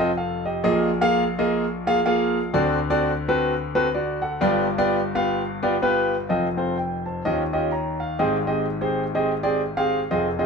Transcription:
grand piano
Already playing: F1 F2
0.17 A4 F5
0.45 G4 D#5
0.64 A#1 A#2 A#3 F4 G#4 D#5
1.01 A#3 F4 G#4 F5
1.39 A#3 F4 G#4 D#5
1.87 A#3 F4 G#4 F5
2.06 A#3 F4 G#4 F5
2.53 D2 D3 C4 F#4 A4 D5
2.90 C4 F#4 A4 D5
3.28 C4 F#4 A4 B4
3.75 C4 F#4 A4 B4
3.94 F#4 D5
4.22 A4 F#5
4.41 G1 G2 B3 F4 G4 D5
4.78 B3 F4 G4 D5
5.15 B3 F4 G4 F5
5.63 B3 F4 G4 D5
5.82 B3 F4 G4 B4
6.29 F1 F2 C4 F4 A4 D#5
6.57 C4 F4 A4 C5
6.78 G5
7.06 C5 A5
7.25 D#2 D#3 C#4 F4 G4 D#5
7.53 C#4 F4 G4 D#5
7.72 C#5 A#5
8.00 F5
8.19 G#1 G#2 C4 G4 G#4 D#5
8.47 C4 G4 G#4 D#5
8.81 C4 G4 G#4 C5
9.14 C4 G4 G#4 D#5
9.43 C4 G4 G#4 D5
9.77 C4 G4 G#4 F5
10.11 F1 F2 C4 F4 G#4 D#5
10.39 C4 F4 G#4 D#5

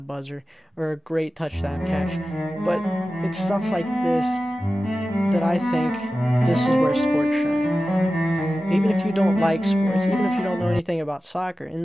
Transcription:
cello
1.51 E2
1.80 F#3
2.06 E3
2.32 D#3
2.58 G#3
2.84 F#3
3.10 E3
3.37 F#3
3.48 G3
3.61 A3
3.87 B3
4.62 G2
4.86 A3
5.11 G3
5.35 F#3
5.61 B3
5.89 A3
6.15 B2
6.41 A3
6.54 B3
6.65 C4
6.91 D4
7.64 E3
7.87 F#3
8.11 E3
8.38 D#3
8.61 G3
8.87 F#3
9.11 G3
9.36 A3
9.61 G3
9.87 F#3
10.12 B3
10.37 A3
10.62 A2

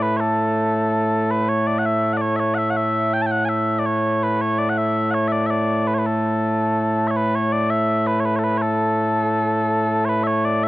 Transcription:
bagpipes
Already playing: A2 A3
0.02 B4
0.17 A4 C#5
1.31 B4
1.49 C#5
1.67 D5
1.79 F#5
1.86 E5
2.13 F#5
2.17 D5
2.22 C#5
2.36 C#5 E5
2.55 E5 F#5
2.70 F#5
2.76 E5
3.13 G5
3.22 A5
3.26 G5
3.31 F#5
3.45 E5 G#5
3.79 D5
3.86 C#5
4.23 B4
4.41 C#5
4.59 D5
4.69 F#5
4.78 E5
5.11 C#5 F#5
5.28 E5
5.32 D5
5.47 D5 E5
5.87 B4
5.94 C#5
5.98 B4
6.06 A4
7.08 C#5 E5
7.16 B4
7.35 C#5
7.52 D5
7.70 E5
8.07 B4
8.20 C#5
8.25 B4
8.36 A4 C#5
8.44 B4
8.57 C#5
8.62 A4
10.05 B4 C#5
10.24 C#5 E5
10.45 D5
10.64 E5

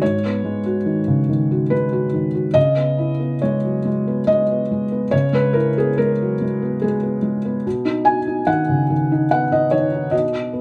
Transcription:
felt piano
Already playing: F#4
0.02 G#2 C#5
0.26 B3
0.44 G#3
0.66 F#4
0.86 D#3
1.08 C#3
1.29 D#3
1.51 F#4
1.70 G#3 B4
1.93 F#4
2.13 D#3
2.35 F#4
2.54 C#3 D#5
2.76 B3
2.98 E4
3.20 B3
3.42 G#3 C#5
3.65 F#3
3.85 G#3
4.07 B3
4.27 G#3 D#5
4.51 B3
4.71 G#3
4.92 B3
5.11 C#3 C#5
5.33 G#3 B4
5.53 E4 A#4
5.78 B3 G#4
5.98 G#3 A#4
6.22 F#3
6.41 G#3
6.62 B3
6.82 G#3 G#4
7.03 B3
7.22 G#3
7.45 B3
7.66 B2
7.85 D#4
8.05 F#4 G#5
8.27 D#4
8.47 D#3 F#5
8.69 C#3
8.90 D#3
9.12 D#4
9.31 B3 F#5
9.52 D#4 D#5
9.71 D#3 C#5
9.92 D#4
10.11 B2 D#5
10.33 F#4
10.53 B3

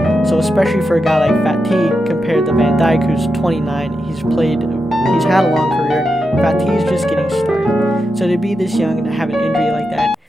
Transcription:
grand piano
0.00 F2 D#3
0.04 G#3 D#5
0.09 B3
0.44 G#4
0.65 B4
1.06 D#5
1.26 A#2 F#3 G#3 A#3 D4 D5
1.71 C#5
1.91 A#4
2.34 F#4
2.50 D#2 A#2 F#3
2.57 G#3 C#4
2.61 F5
4.23 A#2 F3 A#3 D#4
4.91 A5
5.01 C3
5.05 F#3 A#3 A#5
5.12 D#4
5.25 D5
5.39 F#5
5.56 A#5
5.71 G#5
5.90 F#5
6.06 F5
6.22 D#5
6.33 F2 D#3 A3
6.37 C#4 C#5
6.53 F4
6.68 A4
6.87 C5
7.03 C#5
7.17 C5
7.32 A4
7.49 G4
7.65 A#2 F3 G#3 C#4 G#4
7.79 C#4
8.71 G#3 A#3 D#4
9.33 C#5
9.55 F5
9.98 G#5

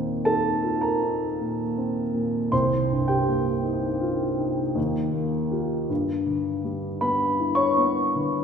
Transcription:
grand piano
Already playing: D#2 A#2 C4
0.25 D#4 A4 A5
0.64 F4
0.81 A#4 A#5
1.02 D#4
1.41 A#2
1.78 C4
2.14 A#2
2.52 C2 C5 C6
2.91 G2
3.08 G4 G5
3.27 A#3
3.64 D#4
4.01 F4
4.39 D#4
4.76 D#2
5.13 A#3
5.51 F4 G4
5.90 G2
6.27 D3
6.64 G3
7.01 B3 B4 B5
7.40 E4
7.55 C#5 C#6
7.78 B3
8.15 D3

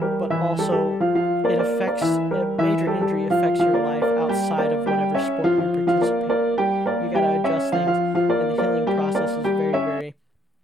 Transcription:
upright piano
0.01 G3 G4 A#4
0.30 E3 E4 E5
0.58 G3 G4 A4
0.72 G3 G4 A4
1.00 F3 F4 F5
1.15 F3 F4 F5
1.44 A#3 A#4 D5
1.59 A#3 A#4 D5
1.87 A#3 A#4 D5
2.01 E3 E4 E5
2.31 G3 G4 A#4
2.58 E3 E4 E5
2.87 G3 G4 A4
3.01 G3 G4 A4
3.30 F3 F4 F5
3.59 F3 F4 F5
3.73 A#3 A#4 D5
4.01 A#3 A#4 D5
4.28 G3 G4 G5
4.58 A#3 A#4 D5
4.86 G3 G4 G5
5.14 C#4 C#5 E5
5.44 F3 F4 F5
5.58 F3 F4 F5
5.87 F3 F4 F5
6.01 A#3 A#4 D5
6.29 A#3 A#4 D5
6.58 G3 G4 G5
6.86 A#3 A#4 D5
7.14 G3 G4 G5
7.44 C#4 C#5 E5
7.72 F3 F4 F5
7.87 F3 F4 F5
8.14 F3 F4 F5
8.29 A#3 A#4 D5
8.58 A#3 A#4 D5
8.87 G3 G4 G5
9.15 A#3 A#4 D5
9.44 G3 G4 G5
9.73 C#4 C#5 E5

